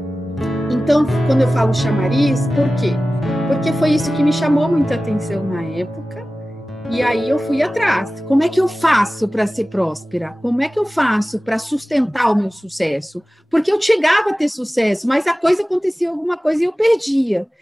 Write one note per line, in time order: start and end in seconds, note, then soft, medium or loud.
0.00 0.37 F#2 medium
0.00 0.39 A3 medium
0.00 0.40 C#4 soft
0.37 1.08 C#3 medium
0.37 1.10 A3 soft
0.43 1.13 E4 soft
1.08 1.78 B2 medium
1.08 1.81 G#3 medium
1.14 1.83 E4 medium
1.78 2.50 C#3 medium
1.78 2.53 A3 medium
1.84 2.54 E4 medium
2.50 3.24 B2 medium
2.50 3.22 F#3 medium
2.56 3.27 D4 medium
3.22 3.99 E3 medium
3.22 4.02 A3 medium
3.29 4.03 C#4 medium
4.00 4.82 E3 medium
4.00 4.84 G#3 soft
4.05 4.85 D4 soft
4.81 6.60 A2 soft
4.81 6.62 A3 soft
4.87 6.63 C#4 soft
6.68 11.51 A2 soft
6.85 7.09 C#4 soft
6.93 11.76 E4 soft
7.02 11.84 A4 soft
7.10 11.92 C#5 soft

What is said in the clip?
Então, quando eu falo chamariz, por quê? Porque foi isso que me chamou muita atenção na época, e aí eu fui atrás. Como é que eu faço para ser próspera? Como é que eu faço para sustentar o meu sucesso? Porque eu chegava a ter sucesso, mas a coisa acontecia alguma coisa e eu perdia.